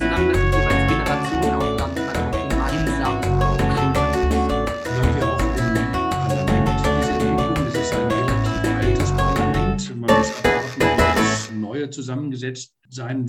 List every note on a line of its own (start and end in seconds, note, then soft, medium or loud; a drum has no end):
0.00 0.15 A1 medium
0.00 0.34 E3 medium
0.00 0.34 B3 medium
0.00 0.34 C#4 medium
0.00 0.15 E4 medium
0.00 0.35 E4 medium
0.00 0.35 B4 medium
0.16 0.33 E2 medium
0.16 0.51 F#4 medium
0.16 high bongo soft
0.16 short guiro medium
0.16 maracas soft
0.34 0.69 F#1 loud
0.34 0.51 C#5 loud
0.34 muted nylon-string guitar stroke medium
0.34 high bongo medium
0.34 long guiro medium
0.34 maracas medium
0.52 0.70 A3 soft
0.52 0.70 C#4 medium
0.52 0.70 F#4 soft
0.52 1.20 C#5 loud
0.52 0.87 C#5 medium
0.52 high bongo soft
0.52 maracas medium
0.70 0.87 F#1 medium
0.70 0.87 C#3 medium
0.70 0.88 E3 medium
0.70 0.88 A3 medium
0.70 0.88 C#4 medium
0.70 0.87 F#4 medium
0.70 high bongo medium
0.70 low bongo medium
0.70 short guiro medium
0.70 claves medium
0.70 maracas medium
0.88 1.05 A1 medium
0.88 1.05 A3 soft
0.88 1.06 C#4 soft
0.88 1.06 F#4 medium
0.88 1.06 A4 medium
0.88 high bongo soft
0.88 short guiro medium
0.88 maracas soft
1.06 1.24 D2 loud
1.06 1.41 D3 medium
1.06 1.42 A3 medium
1.06 1.42 C#4 medium
1.06 1.24 D4 medium
1.06 1.42 F#4 medium
1.06 high bongo medium
1.06 long guiro medium
1.06 maracas medium
1.25 1.60 F#4 medium
1.25 claves medium
1.33 1.59 D2 medium
1.42 1.78 D3 medium
1.42 1.78 A3 medium
1.42 1.78 C#4 medium
1.42 1.79 F#4 medium
1.42 high bongo medium
1.42 short guiro medium
1.42 maracas medium
1.60 1.78 A1 medium
1.60 1.95 D5 medium
1.60 high bongo soft
1.60 short guiro medium
1.60 maracas soft
1.78 2.13 E2 medium
1.78 muted nylon-string guitar stroke medium
1.78 high bongo medium
1.78 long guiro medium
1.78 maracas medium
1.96 2.14 G#3 soft
1.96 2.14 B3 soft
1.96 2.13 E4 medium
1.96 2.32 B4 medium
1.96 high bongo soft
1.96 claves medium
1.96 maracas medium
2.14 2.32 E2 medium
2.14 2.32 B2 medium
2.14 2.32 D3 medium
2.14 2.32 G#3 medium
2.14 2.32 B3 medium
2.14 2.31 E4 medium
2.14 high bongo medium
2.14 low bongo medium
2.14 short guiro medium
2.14 maracas medium
2.32 2.50 E2 medium
2.32 2.51 G#3 soft
2.32 2.50 B3 soft
2.32 2.50 E4 soft
2.32 2.68 C#5 medium
2.32 high bongo soft
2.32 short guiro medium
2.32 maracas soft
2.50 2.68 A1 loud
2.50 2.85 E3 medium
2.50 2.86 B3 medium
2.50 2.86 C#4 medium
2.50 2.87 E4 medium
2.50 high bongo medium
2.50 long guiro medium
2.50 claves medium
2.50 maracas medium
2.68 3.04 E4 medium
2.68 maracas medium
2.78 3.04 A1 medium
2.86 3.21 E3 medium
2.86 3.22 B3 medium
2.86 3.22 C#4 medium
2.86 3.23 E4 medium
2.86 high bongo medium
2.86 short guiro medium
2.86 claves medium
2.86 maracas medium
3.04 3.22 G#1 medium
3.04 3.40 F#4 medium
3.04 high bongo soft
3.04 short guiro medium
3.04 maracas soft
3.22 3.57 F#1 loud
3.22 muted nylon-string guitar stroke medium
3.22 high bongo medium
3.22 long guiro medium
3.22 maracas medium
3.41 3.58 A3 soft
3.41 3.59 C#4 soft
3.41 3.58 F#4 soft
3.41 3.76 C#5 medium
3.41 high bongo soft
3.58 3.76 F#1 medium
3.58 3.76 C#3 medium
3.58 3.76 E3 medium
3.58 3.76 A3 medium
3.58 3.76 C#4 medium
3.58 3.74 F#4 medium
3.58 high bongo medium
3.58 low bongo medium
3.58 short guiro medium
3.58 claves medium
3.58 maracas medium
3.76 3.94 F#1 medium
3.76 3.93 A3 soft
3.76 3.94 C#4 soft
3.76 3.94 F#4 medium
3.76 3.95 A4 medium
3.76 high bongo soft
3.76 short guiro medium
3.76 maracas soft
3.94 4.12 D2 loud
3.94 4.29 D3 medium
3.94 4.30 A3 medium
3.94 4.30 C#4 medium
3.94 4.13 D4 medium
3.94 4.31 F#4 medium
3.94 high bongo medium
3.94 long guiro medium
3.94 maracas medium
4.13 4.48 F#4 medium
4.13 claves medium
4.13 maracas medium
4.22 4.48 D2 medium
4.30 4.66 D3 medium
4.30 4.66 A3 medium
4.30 4.67 C#4 medium
4.30 4.67 F#4 medium
4.30 high bongo medium
4.30 short guiro medium
4.30 maracas medium
4.49 4.66 A1 medium
4.49 4.84 D5 medium
4.49 high bongo soft
4.49 short guiro medium
4.49 maracas soft
4.67 5.01 E2 loud
4.67 muted nylon-string guitar stroke medium
4.67 high bongo medium
4.67 long guiro medium
4.67 maracas medium
4.85 5.03 G#3 soft
4.85 5.03 B3 soft
4.85 5.02 E4 soft
4.85 5.20 B4 medium
4.85 high bongo soft
4.85 claves medium
4.85 maracas medium
5.03 5.20 E2 loud
5.03 5.21 B2 medium
5.03 5.21 D3 medium
5.03 5.21 G#3 medium
5.03 5.21 B3 medium
5.03 5.19 E4 medium
5.03 high bongo medium
5.03 low bongo medium
5.03 short guiro medium
5.03 maracas medium
5.20 5.38 E2 medium
5.20 5.39 G#3 soft
5.20 5.39 B3 soft
5.20 5.38 E4 soft
5.20 5.56 C#5 medium
5.20 high bongo soft
5.20 short guiro medium
5.20 maracas soft
5.39 5.56 A1 loud
5.39 5.74 E3 medium
5.39 5.74 B3 medium
5.39 5.75 C#4 medium
5.39 5.76 E4 medium
5.39 high bongo medium
5.39 long guiro medium
5.39 claves medium
5.39 maracas medium
5.57 5.93 E4 medium
5.57 maracas medium
5.66 5.92 A1 medium
5.75 6.10 E3 medium
5.75 6.11 B3 medium
5.75 6.11 C#4 medium
5.75 6.12 E4 medium
5.75 high bongo medium
5.75 short guiro medium
5.75 claves medium
5.75 maracas medium
5.93 6.11 E2 medium
5.93 6.29 F#4 medium
5.93 high bongo soft
5.93 short guiro medium
5.93 maracas soft
6.11 6.46 F#1 medium
6.11 muted nylon-string guitar stroke medium
6.11 high bongo medium
6.11 long guiro medium
6.11 maracas medium
6.29 6.47 A3 soft
6.29 6.47 C#4 soft
6.29 6.47 F#4 medium
6.29 6.65 C#5 medium
6.29 high bongo soft
6.29 maracas medium
6.47 6.65 F#1 medium
6.47 6.65 C#3 medium
6.47 6.65 E3 medium
6.47 6.65 A3 medium
6.47 6.66 C#4 medium
6.47 6.64 F#4 medium
6.47 high bongo medium
6.47 low bongo medium
6.47 short guiro medium
6.47 claves medium
6.47 maracas medium
6.65 6.83 F#1 medium
6.65 6.83 A3 soft
6.65 6.83 C#4 soft
6.65 6.83 F#4 medium
6.65 6.84 A4 medium
6.65 high bongo soft
6.65 short guiro medium
6.65 maracas soft
6.83 7.01 D2 loud
6.83 7.19 D3 medium
6.83 7.19 A3 medium
6.83 7.20 C#4 medium
6.83 7.02 D4 medium
6.83 7.20 F#4 medium
6.83 high bongo medium
6.83 long guiro medium
6.83 maracas medium
7.02 7.37 F#4 medium
7.02 claves medium
7.02 maracas medium
7.11 7.36 D2 medium
7.20 7.55 D3 medium
7.20 7.55 A3 medium
7.20 7.56 C#4 medium
7.20 7.56 F#4 medium
7.20 high bongo medium
7.20 short guiro medium
7.20 maracas medium
7.38 7.55 B1 medium
7.38 7.73 D5 medium
7.38 high bongo soft
7.38 short guiro medium
7.38 maracas soft
7.56 7.90 E2 loud
7.56 muted nylon-string guitar stroke medium
7.56 high bongo medium
7.56 long guiro medium
7.56 maracas medium
7.74 7.91 G#3 soft
7.74 7.92 B3 medium
7.74 7.91 E4 medium
7.74 8.09 B4 medium
7.74 high bongo soft
7.74 claves medium
7.74 maracas medium
7.91 8.09 E2 medium
7.91 8.09 B2 medium
7.91 8.09 D3 medium
7.91 8.10 G#3 medium
7.91 8.10 B3 medium
7.91 8.09 E4 medium
7.91 high bongo medium
7.91 low bongo medium
7.91 short guiro medium
7.91 maracas medium
8.10 8.27 A#1 medium
8.10 8.28 G#3 soft
8.10 8.28 B3 soft
8.10 8.27 E4 medium
8.10 8.45 C#5 medium
8.10 high bongo soft
8.10 short guiro medium
8.10 maracas soft
8.28 8.45 A1 loud
8.28 8.63 E3 medium
8.28 8.64 B3 medium
8.28 8.64 C#4 medium
8.28 8.64 E4 medium
8.28 high bongo medium
8.28 long guiro medium
8.28 claves medium
8.28 maracas medium
8.46 8.81 E4 medium
8.55 8.81 A1 medium
8.64 9.00 E3 medium
8.64 9.00 B3 medium
8.64 9.00 C#4 medium
8.64 9.01 E4 medium
8.64 high bongo medium
8.64 short guiro medium
8.64 claves medium
8.64 maracas medium
8.82 8.99 G1 medium
8.82 9.17 F#4 medium
8.82 high bongo soft
8.82 short guiro medium
8.82 maracas soft
9.00 9.34 F#1 loud
9.00 muted nylon-string guitar stroke medium
9.00 high bongo medium
9.00 long guiro medium
9.00 maracas medium
9.18 9.36 A3 soft
9.18 9.36 C#4 soft
9.18 9.36 F#4 medium
9.18 9.53 C#5 medium
9.18 high bongo soft
9.18 maracas medium
9.36 9.53 F#1 medium
9.36 9.54 C#3 medium
9.36 9.54 E3 medium
9.36 9.54 A3 medium
9.36 9.54 C#4 medium
9.36 9.53 F#4 medium
9.36 high bongo medium
9.36 low bongo medium
9.36 short guiro medium
9.36 claves medium
9.36 maracas medium
9.54 9.72 F#1 medium
9.54 9.73 A3 soft
9.54 9.72 C#4 soft
9.54 9.72 F#4 medium
9.54 9.72 A4 medium
9.54 high bongo soft
9.54 short guiro medium
9.54 maracas soft
10.08 10.22 D2 medium
10.08 10.20 A3 medium
10.08 10.20 C#4 medium
10.08 10.20 D4 medium
10.08 10.20 A4 loud
10.08 10.20 C#5 loud
10.08 10.20 D5 medium
10.08 low bongo medium
10.08 long guiro medium
10.08 claves loud
10.08 maracas loud
10.44 10.58 E2 loud
10.44 10.56 B3 loud
10.44 10.56 D4 loud
10.44 10.56 E4 medium
10.44 10.56 E4 loud
10.44 10.56 G#4 medium
10.44 10.56 B4 medium
10.44 low bongo medium
10.44 long guiro medium
10.44 claves loud
10.44 maracas medium
10.80 10.94 E2 loud
10.80 10.92 B3 medium
10.80 10.92 D4 medium
10.80 10.92 E4 loud
10.80 10.92 E4 medium
10.80 10.92 G#4 medium
10.80 10.92 B4 loud
10.80 low bongo loud
10.80 long guiro loud
10.80 claves medium
10.80 maracas medium
10.98 11.12 E2 loud
10.98 11.11 B3 medium
10.98 11.11 D4 medium
10.98 11.10 E4 loud
10.98 11.11 E4 loud
10.98 11.10 G#4 medium
10.98 11.10 B4 loud
10.98 low bongo loud
10.98 long guiro loud
10.98 claves loud
10.98 maracas medium
11.16 11.34 A1 medium
11.16 11.31 A2 medium
11.16 11.32 E3 medium
11.16 11.33 A3 medium
11.16 11.32 B3 medium
11.16 11.32 C#4 medium
11.16 11.34 E4 medium
11.16 11.32 E4 medium
11.16 11.34 A4 loud
11.16 11.34 C#5 medium
11.16 low bongo medium
11.16 long guiro loud
11.16 claves loud
11.16 maracas loud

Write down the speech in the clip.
zusammen. Das sind jeweils Generationenaufgaben, die man auch gemeinsam schultern muss. Nun haben wir auch im Parlament diese Entwicklung. Das ist ein relativ altes Parlament. Man muss abwarten, wie das neue zusammengesetzt sein